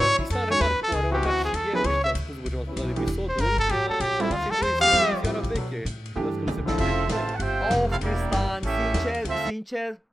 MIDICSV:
0, 0, Header, 1, 9, 480
1, 0, Start_track
1, 0, Tempo, 308483
1, 951, Time_signature, 4, 2, 24, 8
1, 14801, End_track
2, 0, Start_track
2, 0, Title_t, "Trumpet"
2, 0, Program_c, 0, 56
2, 0, Note_on_c, 0, 73, 109
2, 296, Note_off_c, 0, 73, 0
2, 305, Note_on_c, 0, 64, 51
2, 484, Note_on_c, 0, 69, 77
2, 507, Note_off_c, 0, 64, 0
2, 778, Note_off_c, 0, 69, 0
2, 787, Note_on_c, 0, 73, 105
2, 956, Note_on_c, 0, 71, 90
2, 980, Note_off_c, 0, 73, 0
2, 1258, Note_off_c, 0, 71, 0
2, 1289, Note_on_c, 0, 69, 99
2, 1467, Note_on_c, 0, 68, 85
2, 1490, Note_off_c, 0, 69, 0
2, 1747, Note_off_c, 0, 68, 0
2, 1756, Note_on_c, 0, 67, 82
2, 1965, Note_on_c, 0, 66, 95
2, 1988, Note_off_c, 0, 67, 0
2, 2243, Note_off_c, 0, 66, 0
2, 2254, Note_on_c, 0, 68, 93
2, 2418, Note_on_c, 0, 69, 90
2, 2442, Note_off_c, 0, 68, 0
2, 2710, Note_off_c, 0, 69, 0
2, 2725, Note_on_c, 0, 71, 97
2, 2893, Note_on_c, 0, 73, 92
2, 2916, Note_off_c, 0, 71, 0
2, 3161, Note_off_c, 0, 73, 0
2, 3170, Note_on_c, 0, 76, 91
2, 3277, Note_off_c, 0, 76, 0
2, 5117, Note_on_c, 0, 72, 88
2, 5301, Note_on_c, 0, 70, 100
2, 5324, Note_off_c, 0, 72, 0
2, 5582, Note_off_c, 0, 70, 0
2, 5592, Note_on_c, 0, 69, 106
2, 5774, Note_on_c, 0, 67, 98
2, 5797, Note_off_c, 0, 69, 0
2, 6047, Note_off_c, 0, 67, 0
2, 6057, Note_on_c, 0, 69, 94
2, 6245, Note_on_c, 0, 67, 95
2, 6269, Note_off_c, 0, 69, 0
2, 6555, Note_on_c, 0, 64, 82
2, 6578, Note_off_c, 0, 67, 0
2, 6731, Note_on_c, 0, 65, 82
2, 6754, Note_off_c, 0, 64, 0
2, 7012, Note_on_c, 0, 69, 94
2, 7035, Note_off_c, 0, 65, 0
2, 7198, Note_on_c, 0, 72, 86
2, 7221, Note_off_c, 0, 69, 0
2, 7473, Note_off_c, 0, 72, 0
2, 7483, Note_on_c, 0, 77, 118
2, 8098, Note_off_c, 0, 77, 0
2, 14801, End_track
3, 0, Start_track
3, 0, Title_t, "Trumpet section"
3, 0, Program_c, 1, 61
3, 10564, Note_on_c, 1, 60, 98
3, 10567, Note_on_c, 1, 69, 84
3, 10571, Note_on_c, 1, 76, 109
3, 10572, Note_on_c, 1, 65, 85
3, 11004, Note_off_c, 1, 60, 0
3, 11005, Note_off_c, 1, 69, 0
3, 11007, Note_off_c, 1, 76, 0
3, 11008, Note_off_c, 1, 65, 0
3, 11043, Note_on_c, 1, 72, 90
3, 11046, Note_on_c, 1, 65, 96
3, 11049, Note_on_c, 1, 76, 89
3, 11052, Note_on_c, 1, 81, 102
3, 11410, Note_off_c, 1, 72, 0
3, 11411, Note_off_c, 1, 65, 0
3, 11412, Note_off_c, 1, 76, 0
3, 11414, Note_off_c, 1, 81, 0
3, 11437, Note_on_c, 1, 78, 79
3, 11513, Note_off_c, 1, 78, 0
3, 11524, Note_on_c, 1, 76, 92
3, 11526, Note_on_c, 1, 79, 122
3, 11528, Note_on_c, 1, 65, 96
3, 11531, Note_on_c, 1, 72, 104
3, 11996, Note_off_c, 1, 76, 0
3, 11997, Note_off_c, 1, 79, 0
3, 11998, Note_off_c, 1, 65, 0
3, 12000, Note_off_c, 1, 72, 0
3, 12298, Note_on_c, 1, 69, 89
3, 12300, Note_on_c, 1, 60, 99
3, 12304, Note_on_c, 1, 77, 112
3, 12307, Note_on_c, 1, 64, 100
3, 12376, Note_off_c, 1, 69, 0
3, 12377, Note_off_c, 1, 60, 0
3, 12380, Note_off_c, 1, 77, 0
3, 12383, Note_off_c, 1, 64, 0
3, 12484, Note_on_c, 1, 64, 94
3, 12487, Note_on_c, 1, 58, 95
3, 12490, Note_on_c, 1, 67, 88
3, 12495, Note_on_c, 1, 74, 89
3, 13207, Note_off_c, 1, 64, 0
3, 13208, Note_off_c, 1, 58, 0
3, 13210, Note_off_c, 1, 67, 0
3, 13213, Note_off_c, 1, 74, 0
3, 13454, Note_on_c, 1, 76, 112
3, 13458, Note_on_c, 1, 61, 100
3, 13460, Note_on_c, 1, 69, 91
3, 13461, Note_on_c, 1, 67, 104
3, 14172, Note_off_c, 1, 76, 0
3, 14174, Note_off_c, 1, 61, 0
3, 14175, Note_off_c, 1, 67, 0
3, 14175, Note_off_c, 1, 69, 0
3, 14426, Note_on_c, 1, 65, 79
3, 14430, Note_on_c, 1, 76, 109
3, 14431, Note_on_c, 1, 60, 93
3, 14431, Note_on_c, 1, 69, 88
3, 14801, Note_off_c, 1, 60, 0
3, 14801, Note_off_c, 1, 65, 0
3, 14801, Note_off_c, 1, 69, 0
3, 14801, Note_off_c, 1, 76, 0
3, 14801, End_track
4, 0, Start_track
4, 0, Title_t, "Grand piano"
4, 0, Program_c, 2, 0
4, 773, Note_on_c, 2, 51, 63
4, 775, Note_on_c, 2, 56, 55
4, 778, Note_on_c, 2, 61, 60
4, 784, Note_on_c, 2, 66, 72
4, 932, Note_off_c, 2, 51, 0
4, 933, Note_off_c, 2, 56, 0
4, 935, Note_off_c, 2, 61, 0
4, 937, Note_off_c, 2, 66, 0
4, 2695, Note_on_c, 2, 54, 62
4, 2697, Note_on_c, 2, 59, 56
4, 2700, Note_on_c, 2, 64, 57
4, 2703, Note_on_c, 2, 68, 71
4, 2853, Note_off_c, 2, 54, 0
4, 2854, Note_off_c, 2, 59, 0
4, 2856, Note_off_c, 2, 64, 0
4, 2857, Note_off_c, 2, 68, 0
4, 4607, Note_on_c, 2, 52, 72
4, 4612, Note_on_c, 2, 62, 72
4, 4613, Note_on_c, 2, 57, 67
4, 4623, Note_on_c, 2, 67, 72
4, 4769, Note_off_c, 2, 52, 0
4, 4772, Note_off_c, 2, 62, 0
4, 4773, Note_off_c, 2, 57, 0
4, 4777, Note_off_c, 2, 67, 0
4, 6525, Note_on_c, 2, 55, 77
4, 6529, Note_on_c, 2, 60, 75
4, 6535, Note_on_c, 2, 65, 68
4, 6538, Note_on_c, 2, 69, 85
4, 6688, Note_off_c, 2, 55, 0
4, 6690, Note_off_c, 2, 60, 0
4, 6693, Note_off_c, 2, 65, 0
4, 6695, Note_off_c, 2, 69, 0
4, 7654, Note_on_c, 2, 55, 70
4, 7655, Note_on_c, 2, 60, 64
4, 7666, Note_on_c, 2, 65, 70
4, 7666, Note_on_c, 2, 69, 76
4, 8387, Note_off_c, 2, 55, 0
4, 8387, Note_off_c, 2, 60, 0
4, 8392, Note_off_c, 2, 65, 0
4, 8392, Note_off_c, 2, 69, 0
4, 9578, Note_on_c, 2, 52, 74
4, 9582, Note_on_c, 2, 62, 69
4, 9585, Note_on_c, 2, 57, 74
4, 9591, Note_on_c, 2, 67, 81
4, 10308, Note_off_c, 2, 52, 0
4, 10310, Note_off_c, 2, 62, 0
4, 10312, Note_off_c, 2, 57, 0
4, 10314, Note_off_c, 2, 67, 0
4, 14801, End_track
5, 0, Start_track
5, 0, Title_t, "Trombone section"
5, 0, Program_c, 3, 61
5, 0, Note_on_c, 3, 50, 107
5, 0, Note_on_c, 3, 54, 101
5, 0, Note_on_c, 3, 61, 98
5, 0, Note_on_c, 3, 64, 121
5, 434, Note_off_c, 3, 54, 0
5, 435, Note_off_c, 3, 61, 0
5, 436, Note_off_c, 3, 64, 0
5, 444, Note_off_c, 3, 50, 0
5, 1709, Note_on_c, 3, 66, 122
5, 1719, Note_on_c, 3, 59, 95
5, 1719, Note_on_c, 3, 60, 106
5, 1722, Note_on_c, 3, 52, 116
5, 2343, Note_off_c, 3, 66, 0
5, 2348, Note_off_c, 3, 59, 0
5, 2348, Note_off_c, 3, 60, 0
5, 2350, Note_off_c, 3, 52, 0
5, 2864, Note_on_c, 3, 68, 87
5, 2865, Note_on_c, 3, 59, 72
5, 2873, Note_on_c, 3, 61, 77
5, 2877, Note_on_c, 3, 52, 83
5, 3072, Note_off_c, 3, 68, 0
5, 3073, Note_off_c, 3, 59, 0
5, 3078, Note_off_c, 3, 61, 0
5, 3081, Note_off_c, 3, 52, 0
5, 4113, Note_on_c, 3, 59, 73
5, 4120, Note_on_c, 3, 52, 75
5, 4130, Note_on_c, 3, 61, 67
5, 4133, Note_on_c, 3, 64, 89
5, 4745, Note_off_c, 3, 59, 0
5, 4748, Note_off_c, 3, 52, 0
5, 4753, Note_off_c, 3, 61, 0
5, 4755, Note_off_c, 3, 64, 0
5, 6007, Note_on_c, 3, 69, 87
5, 6016, Note_on_c, 3, 58, 70
5, 6017, Note_on_c, 3, 55, 85
5, 6023, Note_on_c, 3, 61, 80
5, 6144, Note_off_c, 3, 69, 0
5, 6149, Note_off_c, 3, 58, 0
5, 6150, Note_off_c, 3, 55, 0
5, 6154, Note_off_c, 3, 61, 0
5, 7455, Note_on_c, 3, 67, 127
5, 7462, Note_on_c, 3, 60, 111
5, 7473, Note_on_c, 3, 53, 123
5, 8096, Note_off_c, 3, 67, 0
5, 8099, Note_off_c, 3, 60, 0
5, 8105, Note_off_c, 3, 53, 0
5, 8151, Note_on_c, 3, 53, 95
5, 8158, Note_on_c, 3, 60, 92
5, 8160, Note_on_c, 3, 64, 92
5, 8160, Note_on_c, 3, 67, 109
5, 8628, Note_on_c, 3, 54, 90
5, 8629, Note_on_c, 3, 62, 72
5, 8631, Note_off_c, 3, 53, 0
5, 8635, Note_off_c, 3, 60, 0
5, 8636, Note_off_c, 3, 64, 0
5, 8636, Note_off_c, 3, 67, 0
5, 8639, Note_on_c, 3, 59, 85
5, 8640, Note_on_c, 3, 69, 86
5, 8835, Note_off_c, 3, 54, 0
5, 8835, Note_off_c, 3, 62, 0
5, 8842, Note_off_c, 3, 59, 0
5, 8843, Note_off_c, 3, 69, 0
5, 10348, Note_on_c, 3, 64, 110
5, 10349, Note_on_c, 3, 60, 106
5, 10364, Note_on_c, 3, 53, 114
5, 10369, Note_on_c, 3, 69, 127
5, 10981, Note_off_c, 3, 64, 0
5, 10982, Note_off_c, 3, 60, 0
5, 10990, Note_off_c, 3, 53, 0
5, 10992, Note_off_c, 3, 69, 0
5, 14801, End_track
6, 0, Start_track
6, 0, Title_t, "Trombone section"
6, 0, Program_c, 4, 61
6, 10569, Note_on_c, 4, 65, 93
6, 10571, Note_on_c, 4, 60, 87
6, 10577, Note_on_c, 4, 57, 82
6, 11007, Note_off_c, 4, 60, 0
6, 11007, Note_off_c, 4, 65, 0
6, 11011, Note_off_c, 4, 57, 0
6, 11042, Note_on_c, 4, 48, 93
6, 11044, Note_on_c, 4, 52, 87
6, 11049, Note_on_c, 4, 57, 94
6, 11409, Note_off_c, 4, 48, 0
6, 11410, Note_off_c, 4, 52, 0
6, 11412, Note_off_c, 4, 57, 0
6, 11516, Note_on_c, 4, 67, 81
6, 11522, Note_on_c, 4, 65, 89
6, 11525, Note_on_c, 4, 60, 79
6, 11993, Note_off_c, 4, 67, 0
6, 11996, Note_off_c, 4, 65, 0
6, 11997, Note_off_c, 4, 60, 0
6, 12319, Note_on_c, 4, 60, 86
6, 12319, Note_on_c, 4, 65, 79
6, 12320, Note_on_c, 4, 57, 85
6, 12392, Note_off_c, 4, 60, 0
6, 12393, Note_off_c, 4, 57, 0
6, 12393, Note_off_c, 4, 65, 0
6, 12483, Note_on_c, 4, 58, 85
6, 12486, Note_on_c, 4, 62, 86
6, 12491, Note_on_c, 4, 55, 87
6, 13206, Note_off_c, 4, 58, 0
6, 13208, Note_off_c, 4, 62, 0
6, 13211, Note_off_c, 4, 55, 0
6, 13446, Note_on_c, 4, 61, 80
6, 13447, Note_on_c, 4, 55, 75
6, 13452, Note_on_c, 4, 64, 79
6, 14168, Note_off_c, 4, 55, 0
6, 14168, Note_off_c, 4, 61, 0
6, 14171, Note_off_c, 4, 64, 0
6, 14394, Note_on_c, 4, 57, 90
6, 14402, Note_on_c, 4, 60, 88
6, 14403, Note_on_c, 4, 65, 90
6, 14801, Note_off_c, 4, 57, 0
6, 14801, Note_off_c, 4, 60, 0
6, 14801, Note_off_c, 4, 65, 0
6, 14801, End_track
7, 0, Start_track
7, 0, Title_t, "Upright bass"
7, 0, Program_c, 5, 32
7, 0, Note_on_c, 5, 44, 92
7, 269, Note_off_c, 5, 44, 0
7, 468, Note_on_c, 5, 42, 98
7, 935, Note_off_c, 5, 42, 0
7, 942, Note_on_c, 5, 39, 99
7, 1230, Note_off_c, 5, 39, 0
7, 1426, Note_on_c, 5, 37, 100
7, 1894, Note_off_c, 5, 37, 0
7, 1908, Note_on_c, 5, 38, 93
7, 2375, Note_off_c, 5, 38, 0
7, 2387, Note_on_c, 5, 40, 98
7, 2855, Note_off_c, 5, 40, 0
7, 2865, Note_on_c, 5, 37, 89
7, 3334, Note_off_c, 5, 37, 0
7, 3342, Note_on_c, 5, 38, 93
7, 3812, Note_off_c, 5, 38, 0
7, 3820, Note_on_c, 5, 37, 80
7, 4291, Note_off_c, 5, 37, 0
7, 4299, Note_on_c, 5, 35, 99
7, 4771, Note_off_c, 5, 35, 0
7, 4783, Note_on_c, 5, 28, 103
7, 5249, Note_off_c, 5, 28, 0
7, 5258, Note_on_c, 5, 31, 94
7, 5730, Note_off_c, 5, 31, 0
7, 5743, Note_on_c, 5, 33, 97
7, 6031, Note_off_c, 5, 33, 0
7, 6224, Note_on_c, 5, 34, 101
7, 6690, Note_off_c, 5, 34, 0
7, 6700, Note_on_c, 5, 38, 105
7, 6989, Note_off_c, 5, 38, 0
7, 7187, Note_on_c, 5, 40, 104
7, 7654, Note_off_c, 5, 40, 0
7, 7662, Note_on_c, 5, 41, 89
7, 7950, Note_off_c, 5, 41, 0
7, 8149, Note_on_c, 5, 45, 105
7, 8615, Note_off_c, 5, 45, 0
7, 8629, Note_on_c, 5, 47, 95
7, 9095, Note_off_c, 5, 47, 0
7, 9107, Note_on_c, 5, 45, 96
7, 9575, Note_off_c, 5, 45, 0
7, 9582, Note_on_c, 5, 43, 89
7, 10052, Note_off_c, 5, 43, 0
7, 10065, Note_on_c, 5, 40, 90
7, 10228, Note_on_c, 5, 36, 71
7, 10251, Note_off_c, 5, 40, 0
7, 10379, Note_off_c, 5, 36, 0
7, 10389, Note_on_c, 5, 34, 75
7, 10538, Note_off_c, 5, 34, 0
7, 10548, Note_on_c, 5, 29, 97
7, 11014, Note_off_c, 5, 29, 0
7, 11028, Note_on_c, 5, 33, 100
7, 11494, Note_off_c, 5, 33, 0
7, 11504, Note_on_c, 5, 31, 87
7, 11972, Note_off_c, 5, 31, 0
7, 11985, Note_on_c, 5, 29, 101
7, 12452, Note_off_c, 5, 29, 0
7, 12464, Note_on_c, 5, 28, 96
7, 12932, Note_off_c, 5, 28, 0
7, 12949, Note_on_c, 5, 31, 97
7, 13232, Note_off_c, 5, 31, 0
7, 13421, Note_on_c, 5, 33, 90
7, 13890, Note_off_c, 5, 33, 0
7, 13909, Note_on_c, 5, 40, 93
7, 14374, Note_off_c, 5, 40, 0
7, 14387, Note_on_c, 5, 38, 99
7, 14801, Note_off_c, 5, 38, 0
7, 14801, End_track
8, 0, Start_track
8, 0, Title_t, "Muted upright bass strokes"
8, 287, Note_on_c, 9, 29, 47
8, 442, Note_off_c, 9, 29, 0
8, 1253, Note_on_c, 9, 29, 41
8, 1408, Note_off_c, 9, 29, 0
8, 6052, Note_on_c, 9, 29, 43
8, 6208, Note_off_c, 9, 29, 0
8, 7009, Note_on_c, 9, 29, 44
8, 7164, Note_off_c, 9, 29, 0
8, 7972, Note_on_c, 9, 29, 47
8, 8128, Note_off_c, 9, 29, 0
8, 13254, Note_on_c, 9, 29, 43
8, 13409, Note_off_c, 9, 29, 0
8, 14801, End_track
9, 0, Start_track
9, 0, Title_t, "Drums"
9, 293, Note_on_c, 9, 36, 62
9, 449, Note_off_c, 9, 36, 0
9, 470, Note_on_c, 9, 36, 20
9, 471, Note_on_c, 9, 44, 60
9, 471, Note_on_c, 9, 51, 83
9, 625, Note_off_c, 9, 36, 0
9, 626, Note_off_c, 9, 44, 0
9, 626, Note_off_c, 9, 51, 0
9, 947, Note_on_c, 9, 51, 67
9, 949, Note_on_c, 9, 36, 28
9, 1102, Note_off_c, 9, 51, 0
9, 1105, Note_off_c, 9, 36, 0
9, 1430, Note_on_c, 9, 36, 26
9, 1432, Note_on_c, 9, 44, 63
9, 1432, Note_on_c, 9, 51, 77
9, 1586, Note_off_c, 9, 36, 0
9, 1587, Note_off_c, 9, 44, 0
9, 1587, Note_off_c, 9, 51, 0
9, 1909, Note_on_c, 9, 36, 21
9, 1912, Note_on_c, 9, 51, 68
9, 2065, Note_off_c, 9, 36, 0
9, 2067, Note_off_c, 9, 51, 0
9, 2390, Note_on_c, 9, 36, 24
9, 2392, Note_on_c, 9, 44, 57
9, 2392, Note_on_c, 9, 51, 87
9, 2545, Note_off_c, 9, 36, 0
9, 2548, Note_off_c, 9, 44, 0
9, 2548, Note_off_c, 9, 51, 0
9, 2866, Note_on_c, 9, 51, 77
9, 2867, Note_on_c, 9, 36, 26
9, 3022, Note_off_c, 9, 51, 0
9, 3023, Note_off_c, 9, 36, 0
9, 3344, Note_on_c, 9, 36, 24
9, 3346, Note_on_c, 9, 44, 54
9, 3346, Note_on_c, 9, 51, 85
9, 3500, Note_off_c, 9, 36, 0
9, 3502, Note_off_c, 9, 44, 0
9, 3502, Note_off_c, 9, 51, 0
9, 3824, Note_on_c, 9, 36, 24
9, 3827, Note_on_c, 9, 51, 66
9, 3979, Note_off_c, 9, 36, 0
9, 3982, Note_off_c, 9, 51, 0
9, 4304, Note_on_c, 9, 36, 22
9, 4305, Note_on_c, 9, 44, 71
9, 4305, Note_on_c, 9, 51, 79
9, 4460, Note_off_c, 9, 36, 0
9, 4460, Note_off_c, 9, 44, 0
9, 4460, Note_off_c, 9, 51, 0
9, 4608, Note_on_c, 9, 51, 61
9, 4764, Note_off_c, 9, 51, 0
9, 4784, Note_on_c, 9, 36, 24
9, 4785, Note_on_c, 9, 51, 77
9, 4940, Note_off_c, 9, 36, 0
9, 4941, Note_off_c, 9, 51, 0
9, 5262, Note_on_c, 9, 36, 22
9, 5265, Note_on_c, 9, 38, 42
9, 5265, Note_on_c, 9, 44, 67
9, 5265, Note_on_c, 9, 51, 85
9, 5418, Note_off_c, 9, 36, 0
9, 5420, Note_off_c, 9, 38, 0
9, 5420, Note_off_c, 9, 44, 0
9, 5420, Note_off_c, 9, 51, 0
9, 5569, Note_on_c, 9, 36, 64
9, 5571, Note_on_c, 9, 51, 49
9, 5724, Note_off_c, 9, 36, 0
9, 5727, Note_off_c, 9, 51, 0
9, 5745, Note_on_c, 9, 36, 27
9, 5747, Note_on_c, 9, 51, 72
9, 5901, Note_off_c, 9, 36, 0
9, 5903, Note_off_c, 9, 51, 0
9, 6225, Note_on_c, 9, 36, 22
9, 6229, Note_on_c, 9, 44, 66
9, 6229, Note_on_c, 9, 51, 86
9, 6380, Note_off_c, 9, 36, 0
9, 6385, Note_off_c, 9, 44, 0
9, 6385, Note_off_c, 9, 51, 0
9, 6531, Note_on_c, 9, 51, 56
9, 6686, Note_off_c, 9, 51, 0
9, 6701, Note_on_c, 9, 36, 28
9, 6702, Note_on_c, 9, 51, 68
9, 6857, Note_off_c, 9, 36, 0
9, 6857, Note_off_c, 9, 51, 0
9, 6864, Note_on_c, 9, 38, 35
9, 7020, Note_off_c, 9, 38, 0
9, 7028, Note_on_c, 9, 38, 52
9, 7184, Note_off_c, 9, 38, 0
9, 7187, Note_on_c, 9, 36, 30
9, 7195, Note_on_c, 9, 44, 61
9, 7195, Note_on_c, 9, 51, 76
9, 7342, Note_off_c, 9, 36, 0
9, 7350, Note_off_c, 9, 44, 0
9, 7350, Note_off_c, 9, 51, 0
9, 7496, Note_on_c, 9, 51, 58
9, 7652, Note_off_c, 9, 51, 0
9, 7669, Note_on_c, 9, 36, 26
9, 7678, Note_on_c, 9, 51, 68
9, 7825, Note_off_c, 9, 36, 0
9, 7833, Note_off_c, 9, 51, 0
9, 8151, Note_on_c, 9, 36, 29
9, 8160, Note_on_c, 9, 38, 42
9, 8160, Note_on_c, 9, 44, 76
9, 8160, Note_on_c, 9, 51, 89
9, 8307, Note_off_c, 9, 36, 0
9, 8315, Note_off_c, 9, 38, 0
9, 8315, Note_off_c, 9, 44, 0
9, 8315, Note_off_c, 9, 51, 0
9, 8458, Note_on_c, 9, 36, 67
9, 8468, Note_on_c, 9, 51, 60
9, 8614, Note_off_c, 9, 36, 0
9, 8624, Note_off_c, 9, 51, 0
9, 8634, Note_on_c, 9, 36, 25
9, 8641, Note_on_c, 9, 51, 74
9, 8790, Note_off_c, 9, 36, 0
9, 8797, Note_off_c, 9, 51, 0
9, 9113, Note_on_c, 9, 36, 27
9, 9120, Note_on_c, 9, 44, 72
9, 9120, Note_on_c, 9, 51, 76
9, 9269, Note_off_c, 9, 36, 0
9, 9276, Note_off_c, 9, 44, 0
9, 9276, Note_off_c, 9, 51, 0
9, 9422, Note_on_c, 9, 51, 55
9, 9577, Note_off_c, 9, 51, 0
9, 9600, Note_on_c, 9, 48, 55
9, 9755, Note_off_c, 9, 48, 0
9, 10077, Note_on_c, 9, 44, 57
9, 10077, Note_on_c, 9, 48, 94
9, 10233, Note_off_c, 9, 44, 0
9, 10233, Note_off_c, 9, 48, 0
9, 10385, Note_on_c, 9, 38, 85
9, 10540, Note_off_c, 9, 38, 0
9, 10551, Note_on_c, 9, 36, 78
9, 10556, Note_on_c, 9, 49, 85
9, 10707, Note_off_c, 9, 36, 0
9, 10711, Note_off_c, 9, 49, 0
9, 11030, Note_on_c, 9, 36, 27
9, 11037, Note_on_c, 9, 38, 83
9, 11037, Note_on_c, 9, 44, 74
9, 11037, Note_on_c, 9, 51, 84
9, 11186, Note_off_c, 9, 36, 0
9, 11193, Note_off_c, 9, 38, 0
9, 11193, Note_off_c, 9, 44, 0
9, 11193, Note_off_c, 9, 51, 0
9, 11336, Note_on_c, 9, 51, 47
9, 11492, Note_off_c, 9, 51, 0
9, 11508, Note_on_c, 9, 36, 23
9, 11512, Note_on_c, 9, 51, 74
9, 11664, Note_off_c, 9, 36, 0
9, 11668, Note_off_c, 9, 51, 0
9, 11987, Note_on_c, 9, 36, 18
9, 11992, Note_on_c, 9, 38, 83
9, 11992, Note_on_c, 9, 44, 66
9, 11992, Note_on_c, 9, 51, 83
9, 12143, Note_off_c, 9, 36, 0
9, 12147, Note_off_c, 9, 38, 0
9, 12147, Note_off_c, 9, 44, 0
9, 12147, Note_off_c, 9, 51, 0
9, 12467, Note_on_c, 9, 36, 19
9, 12467, Note_on_c, 9, 51, 71
9, 12623, Note_off_c, 9, 36, 0
9, 12623, Note_off_c, 9, 51, 0
9, 12948, Note_on_c, 9, 36, 23
9, 12953, Note_on_c, 9, 38, 91
9, 12953, Note_on_c, 9, 44, 68
9, 12953, Note_on_c, 9, 51, 86
9, 13104, Note_off_c, 9, 36, 0
9, 13109, Note_off_c, 9, 38, 0
9, 13109, Note_off_c, 9, 44, 0
9, 13109, Note_off_c, 9, 51, 0
9, 13426, Note_on_c, 9, 36, 23
9, 13428, Note_on_c, 9, 51, 69
9, 13582, Note_off_c, 9, 36, 0
9, 13584, Note_off_c, 9, 51, 0
9, 13909, Note_on_c, 9, 36, 30
9, 13913, Note_on_c, 9, 38, 89
9, 13913, Note_on_c, 9, 44, 60
9, 13913, Note_on_c, 9, 51, 85
9, 14065, Note_off_c, 9, 36, 0
9, 14069, Note_off_c, 9, 38, 0
9, 14069, Note_off_c, 9, 44, 0
9, 14069, Note_off_c, 9, 51, 0
9, 14229, Note_on_c, 9, 51, 57
9, 14384, Note_off_c, 9, 51, 0
9, 14391, Note_on_c, 9, 36, 23
9, 14396, Note_on_c, 9, 51, 74
9, 14546, Note_off_c, 9, 36, 0
9, 14551, Note_off_c, 9, 51, 0
9, 14555, Note_on_c, 9, 38, 35
9, 14709, Note_off_c, 9, 38, 0
9, 14709, Note_on_c, 9, 38, 57
9, 14801, Note_off_c, 9, 38, 0
9, 14801, End_track
0, 0, End_of_file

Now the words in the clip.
uh, Cristian remarcă, cum am remarcat și eu și ți-am spus după ce am ascultat episodul, că asta e poezie, poezioara veche. Credeți că nu se prinde nimeni? Of, Cristian, sincer, sincer,